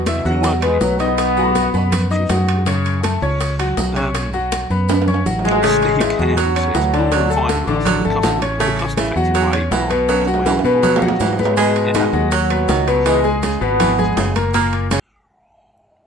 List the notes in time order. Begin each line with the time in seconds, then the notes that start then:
Already playing: E2 B2
0.06 E4 E5 E6, high bongo, high conga, high timbale, maracas
0.25 E2 F#3 F#4 F#5 F#6, maracas
0.43 high bongo, high conga, high timbale, maracas
0.62 G#3 B3 B4 B5, high conga, high timbale, maracas
0.81 B1 F#3, high bongo, low bongo, high conga, maracas
0.99 B3 D#4 D#5 D#6, high conga, high timbale, maracas
1.18 high bongo, high conga, high timbale, maracas
1.37 F#3 F#4 F#5, high bongo, high conga, maracas
1.55 high bongo, high conga, high timbale, maracas
1.74 F#2 B3 B4 B5, high bongo, high conga, maracas
1.92 high bongo, high conga, low conga, high timbale, maracas
2.11 D#4 D#5 D#6, high bongo, high conga, maracas
2.29 F#2 F#3 F#4 F#5, high bongo, low bongo, high conga, high timbale, low timbale, maracas
2.48 high timbale, maracas
2.66 C#3 C#4 C#5, high bongo, high conga, high timbale, maracas
2.85 high conga, high timbale, maracas
3.03 A3 A4 A5, high bongo, high conga, high timbale, maracas
3.22 C#2 C#4 C#5 C#6, maracas
3.40 high bongo, high conga, high timbale, maracas
3.59 F#3 F#4 F#5, high conga, high timbale, maracas
3.77 B1, high bongo, low bongo, high conga, low timbale, maracas
3.96 C#4 C#5 C#6, high conga, high timbale, maracas
4.15 high bongo, high conga, high timbale, maracas
4.33 F#3 F#4 F#5, high bongo, high conga, maracas
4.52 high bongo, high conga, high timbale, maracas
4.70 F#2 B3 B4 B5, high conga, maracas
4.89 high bongo, high conga, high timbale, maracas
5.02 high timbale
5.07 C#4 C#5 C#6, low conga, maracas
5.14 high timbale
5.26 A1 F#3 F#4 F#5, low bongo, low conga, maracas
5.39 low timbale
5.44 G#3, low bongo, low conga, maracas
5.51 low timbale
5.62 C#3 A3 C#4 C#5, high bongo, high conga, high timbale, maracas
5.82 high conga, high timbale, maracas
6.00 C#3 E3 E4 E5, high bongo, high conga, high timbale, maracas
6.19 E2 F#3 F#4 F#5, maracas
6.36 F#3, high bongo, high conga, high timbale, maracas
6.56 C#4 C#5 C#6, high conga, high timbale, maracas
6.74 D2 E3 F#3 F#4 F#5, high bongo, low bongo, high conga, low timbale, maracas
6.93 D3 D4 D5, high conga, high timbale, maracas
7.11 F#3, high bongo, high conga, high timbale, maracas
7.30 A3 A4 A5, high bongo, high conga, maracas
7.48 D3, high bongo, high conga, high timbale, maracas
7.67 A1 D3 D4 D5, high bongo, high conga, maracas
7.75 E3
7.82 D3 F#3, high conga, low conga, maracas
7.86 high bongo, high timbale
8.04 G#1 A3 A4 A5, high bongo, high conga, low conga, maracas
8.23 A1 D3, high bongo, low bongo, high conga, high timbale, low timbale, maracas
8.42 C#4 C#5 C#6, high conga, high timbale, maracas
8.60 C#3 A3 C#4 C#5, high bongo, high conga, high timbale, maracas
8.79 high conga, high timbale, maracas
8.97 C#3 E3 E4 E5, high bongo, high conga, high timbale, maracas
9.16 E2 F#3 F#4 F#5, maracas
9.34 F#3, high bongo, high conga, high timbale, maracas
9.53 C#4 C#5 C#6, high conga, high timbale, maracas
9.71 B1 E3 F#3 F#4 F#5, high bongo, low bongo, high conga, low timbale, maracas
9.90 B2 B3 B4, high conga, high timbale, maracas
10.08 F#3, high bongo, high conga, high timbale, maracas
10.22 high timbale
10.27 F#3 F#4 F#5, high bongo, high conga, maracas
10.34 low timbale
10.45 E3, high bongo, high conga, high timbale, maracas
10.59 high timbale
10.64 B2 B3 B4, high bongo, high conga, maracas
10.83 F#3, high bongo, high conga, low conga, low timbale, maracas
10.96 low timbale
11.01 F#3 F#4 F#5, high bongo, high conga, low conga, maracas
11.08 low timbale
11.20 G#2 E3, low bongo, high conga, low timbale, maracas
11.33 low timbale
11.38 G#3 B3 B4 B5, low bongo, high conga, maracas
11.45 low timbale
11.57 B2 G#3 B3 B4, high bongo, high conga, high timbale, maracas
11.76 high conga, high timbale, maracas
11.94 B2 D#3 D#4 D#5, high bongo, high conga, high timbale, maracas
12.13 D#2 F#3 F#4 F#5, maracas
12.31 F#3, high bongo, high conga, high timbale, maracas
12.50 B3 B4 B5, high conga, high timbale, maracas
12.68 C#2 D#3 F#3 F#4 F#5, high bongo, low bongo, high conga, low timbale, maracas
12.87 B2 B3 B4, high conga, high timbale, maracas
13.06 E3 G#3, high bongo, high conga, high timbale, maracas
13.24 G#3 G#4 G#5, high bongo, high conga, maracas
13.43 C#3, high bongo, high conga, high timbale, maracas
13.61 G#1 B2 B3 B4, high bongo, high conga, maracas
13.80 E3, high bongo, high conga, low conga, high timbale, maracas
13.98 G#3 G#4 G#5, high bongo, high conga, low conga, maracas
14.17 F#1 C#3, high bongo, low bongo, high conga, high timbale, low timbale, maracas
14.35 A#3 A#4 A#5, high conga, high timbale, maracas
14.54 A#2 A#3 A#4, high bongo, high conga, high timbale, maracas
14.72 high conga, high timbale, maracas
14.91 C#3 C#4 C#5, high bongo, high conga, high timbale, maracas